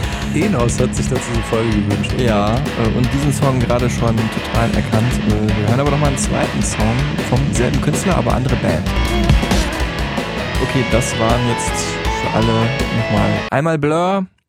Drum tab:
CC |----------------|----------------|----------------|x-x-x-x-x-x-x-x-|
RD |b---b---b---b---|b---b---b---b---|b---b---b---b---|----------------|
SD |----o-------o---|----o-------o---|----o-------o-o-|----o-------o---|
BD |ooo---ooo-oo--o-|--o---ooo-oo--o-|ooo---ooo-oo----|o-o---o-o-o---o-|

CC |x-x-x-x-x-x-x-x-|x-x-x-x-x-x-x-x-|x-x-x-x-x-x-x---|x-x-x-x-x-x-x-x-|
RD |----------------|----------------|----------------|----------------|
SD |----o-------o---|----o-------o---|----o-------o-o-|--------o-------|
BD |o-o---o-o-o---o-|o-o---o-o-o---o-|o-o---o-o-o-----|o---o---o---o---|

CC |x-x-x-x-x-x-x-x-|
RD |----------------|
SD |--------o-------|
BD |o---o---o---o---|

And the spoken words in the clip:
Enos hat sich dort diese Folge gewünscht. ja, äh, und diesen Song gerade schon total erkannt. Äh, Wir hören aber noch mal einen zweiten Song vom selben Künstler, aber andere Band. Okay, das waren jetzt für alle nochmal einmal Blur